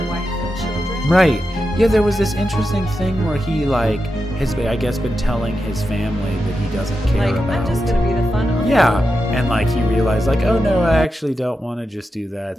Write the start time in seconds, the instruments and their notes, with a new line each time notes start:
Already playing: sub bass F1, analog synth pad F3 C4 G#4 C5, felt piano C5 C6, violin section C6
0.10 analog synth bass F2, cello section F2, viola section F3 C4, synth pluck F4
0.27 analog synth bass F2, violin section A#5
0.43 analog synth bass F2, cello section F2, viola section F3 C4, synth pluck G#3
0.59 analog synth bass F2, cello section F2, synth pluck F3, viola section G#3 F4, violin section C6
0.75 cello section F2, analog synth bass F2, viola section F3 C4, synth pluck G#3
0.91 analog synth bass F3
1.07 analog synth bass F2, cello section F2, viola section F3 C4, synth pluck F4
1.24 cello section F2, analog synth bass F2, synth pluck F3, viola section G#3 F4
1.40 analog synth bass F2
1.55 cello section F2, viola section C3 G#3, analog synth bass F3, synth pluck C4, violin section G#5
1.72 cello section F2, analog synth bass F2, viola section F3 C4, synth pluck G#3
1.88 sub bass G#1, cello section G#2, analog synth bass G#2, analog synth pad D#3 C4 G#4 D#5, synth pluck G#3, viola section G#3 D#4, violin section G#5, taiko, riser
2.05 analog synth bass G#2
2.20 cello section G#2, analog synth bass G#2, viola section C3 G#3, synth pluck G#4
2.36 analog synth bass G#2, cello section G#2, viola section D#3 C4, synth pluck C4
2.53 analog synth bass G#2, cello section G#2, synth pluck G#3, viola section G#3 D#4, felt piano C#6
2.69 analog synth bass G#2, cello section G#2, viola section D#3 C4, synth pluck G#4
2.85 analog synth bass G#2, violin section F#5, taiko
3.01 analog synth bass G#2, cello section G#2, viola section D#3 C4, synth pluck C4
3.17 analog synth bass G#2, cello section G#2, synth pluck G#3, viola section G#3 D#4, violin section F5
3.33 cello section G#2, analog synth bass G#2, viola section D#3 C4, synth pluck C4
3.50 analog synth bass G#3
3.66 cello section G#2, analog synth bass G#2, viola section D#3 C4, synth pluck G#4
3.82 cello section G#2, analog synth bass G#2, synth pluck G#3, viola section G#3 D#4
3.99 analog synth bass G#2
4.14 cello section G#2, viola section C3 G#3, analog synth bass G#3, synth pluck D#4, violin section D#5
4.30 cello section G#2, analog synth bass G#2, viola section D#3 C4, synth pluck C4
4.45 cello section G#2, analog synth bass G#2, viola section G#3 D#4, synth pluck G#3, violin section C5
4.64 analog synth bass G#2
4.79 cello section G#2, analog synth bass G#2, viola section C3 G#3, synth pluck G#4
4.94 cello section G#2, analog synth bass G#2, viola section D#3 C4, synth pluck C4
5.11 cello section G#2, analog synth bass G#2, synth pluck G#3, viola section G#3
5.27 cello section G#2, analog synth bass G#2, synth pluck G#4
5.44 analog synth bass G#2, viola section A#3
5.59 cello section G#2, analog synth bass G#2, synth pluck C4
5.75 cello section G#2, analog synth bass G#2, synth pluck G#3, viola section G#3
5.91 cello section G#2, analog synth bass G#2, synth pluck C4
6.07 analog synth bass G#3, viola section C4
6.23 analog synth bass G#2, cello section G#2, synth pluck G#4
6.39 cello section G#2, analog synth bass G#2, synth pluck G#3, viola section A#3
6.56 analog synth bass G#2
6.72 cello section G#2, analog synth bass G#3, viola section G#3, synth pluck D#4
6.88 cello section G#2, analog synth bass G#2, synth pluck C4
7.04 double bass section A#1, sub bass A#1, cello section A#2, analog synth bass A#2, analog synth pad F3 A#3 A#4 C#5, synth pluck A#3, viola section C#4 A#4, french horn section C#4, violin section C#5, taiko, sub drop
7.20 analog synth bass A#2, viola section A#3 C#5, violin section F5
7.36 analog synth bass A#2, viola section C#4 A#4, synth pluck A#4, violin section C#5, felt piano A#5
7.53 analog synth bass A#2, viola section A#3 C#5, synth pluck C#4, violin section F5
7.68 double bass section A#1, cello section A#2, analog synth bass A#2, synth pluck A#3, viola section C#4 A#4, french horn section F4, violin section C#5, taiko
7.85 analog synth bass A#2, viola section A#3 C#5, synth pluck A#4, violin section F5
8.01 analog synth bass A#2, viola section C#4 A#4, violin section C#5
8.17 analog synth bass A#2, viola section A#3 C#5, synth pluck C#4, violin section F5
8.33 double bass section A#1, analog synth bass A#2, cello section A#2, synth pluck A#3, viola section C#4 A#4, french horn section D#4, violin section C#5, taiko
8.49 analog synth bass A#2, viola section A#3 C#5, synth pluck C#4, violin section F5
8.65 analog synth bass A#3, viola section C#4 A#4, violin section C#5
8.81 analog synth bass A#2, viola section A#3 C#5, synth pluck A#4, violin section F5
8.97 double bass section A#1, analog synth bass A#2, cello section A#2, synth pluck A#3, french horn section C#4, viola section C#4 A#4, violin section C#5 F5, taiko
9.14 analog synth bass A#2, viola section A#3 C#5, violin section F5
9.30 analog synth bass A#3, viola section C#4 A#4, synth pluck F4, violin section C#5
9.46 analog synth bass A#2, viola section A#3 C#5, synth pluck C#4, violin section F5
9.62 double bass section A#1, cello section A#2, analog synth bass A#2, synth pluck A#3, viola section C#4 A#4, french horn section F4, violin section C#5 D#5, taiko
9.79 analog synth bass A#2, viola section A#3 C#5, violin section F5
9.93 analog synth bass A#2, viola section C#4 A#4, felt piano F4 F5, synth pluck A#4, violin section C#5
10.11 analog synth bass A#2, viola section A#3 C#5, synth pluck C#4, violin section F5
10.27 double bass section A#1, cello section A#2, analog synth bass A#2, synth pluck A#3, viola section C#4 A#4, violin section C#5, taiko
10.43 analog synth bass A#2, viola section A#3 C#5, synth pluck A#4, violin section F5
10.59 analog synth bass A#2, viola section C#4 A#4, french horn section D#4, violin section C#5
10.75 analog synth bass A#2, viola section A#3 C#5, synth pluck C#4, violin section F5
10.91 double bass section A#1, cello section A#2, analog synth bass A#2, synth pluck A#3, viola section C#4 A#4, french horn section F4, violin section C#5 F5, taiko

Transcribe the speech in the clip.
wife and children. Right. Yeah, there was this interesting thing where he like has I guess been telling his family that he doesn't care Like, about I'm just gonna be the fun uncle. Yeah. And like he realized like, oh no, I actually don't want to just do that.